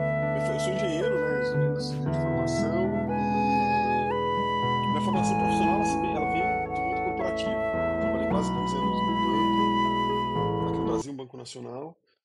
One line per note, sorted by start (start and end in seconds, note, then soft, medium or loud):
0.00 2.11 D2 soft
0.00 1.52 D3 soft
0.00 1.28 B3 soft
0.00 0.21 D4 soft
0.00 0.47 B4 soft
0.00 1.03 E5 soft
0.22 0.74 D4 soft
0.48 1.00 B4 soft
0.75 2.82 D4 soft
1.01 1.79 B4 soft
1.01 3.08 B4 soft
1.29 1.78 B3 soft
1.54 2.10 D3 soft
1.80 5.17 B3 soft
2.06 5.17 E2 soft
2.06 3.10 E5 soft
2.32 4.61 B2 soft
2.58 4.36 G#3 soft
2.83 5.17 D4 soft
3.08 4.09 B4 soft
3.08 4.13 G#5 medium
3.34 3.84 G#4 soft
3.60 5.18 D5 soft
3.85 5.18 G#4 soft
4.10 5.17 B4 soft
4.10 5.15 B5 medium
4.37 4.88 G#3 soft
4.62 5.18 B2 soft
4.89 5.18 G#3 soft
5.14 8.35 A1 soft
5.14 6.18 G#5 medium
5.39 7.72 E2 soft
5.63 7.45 A3 soft
5.89 8.34 C#4 soft
6.15 6.64 C#5 soft
6.15 6.68 F#5 medium
6.40 6.91 A4 soft
6.65 7.18 C#5 soft
6.65 7.22 F#5 medium
6.92 8.34 A4 soft
7.19 8.34 C#5 soft
7.19 8.33 E5 soft
7.46 8.01 A3 soft
7.73 8.34 E2 soft
8.03 8.35 A3 soft
8.30 10.39 B1 soft
8.30 11.02 B5 medium
8.56 10.38 B2 soft
8.81 10.38 G#3 soft
9.08 11.02 E4 soft
9.33 10.38 D5 soft
9.58 10.08 G#4 soft
9.84 11.02 E5 soft
10.09 10.39 G#4 soft
10.35 11.02 A1 soft
10.60 11.02 E2 soft
10.85 11.02 A3 soft